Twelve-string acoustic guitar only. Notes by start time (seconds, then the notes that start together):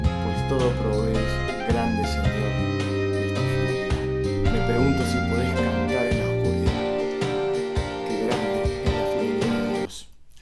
0.04 F3 C4 F4 G#4
0.60 F3 C4 F4 G#4
1.14 F3 C4 F4 G#4
1.48 C4 F4 G#4
2.02 C4 F4 G#4
2.24 C3 G3 C4 D#4 G4
2.80 G3 C4 D#4 G4
3.35 C3 G3 C4 D#4 G4
3.69 C4 D#4 G4
4.24 C4 D#4 G4
4.45 A#2 D3 F3 A#3 D4 G4
4.80 F3 A#3 D4 G4
5.02 F3 A#3 D4 G4
5.57 A#2 D3 F3 A#3 D4 G4
5.88 F3 A#3 D4 G4
6.44 F3 A#3 D4 G4
6.66 G2 D3 F3 A#3 D4 G4
6.99 F3 A#3 D4 G4
7.21 G2 D3 F3 A#3 D4 G4
7.53 F3 A#3 D4 G4
7.75 F3 A#3 D4 G4
8.31 G2 D3 F3 A#3 D4 G4
8.64 F3 A#3 D4 G4
8.86 G2 D3 F3 A#3 D4 G4
9.19 F3 A#3 D4 G4
9.41 G2 D3 F3 A#3 D4 G4
9.74 F3 A#3 D4 G4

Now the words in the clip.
pues todo provees, grande Señor, es tu fidelidad. Me pregunto si podés cantar en la oscuridad. Qué grande es la fidelidad de Dios.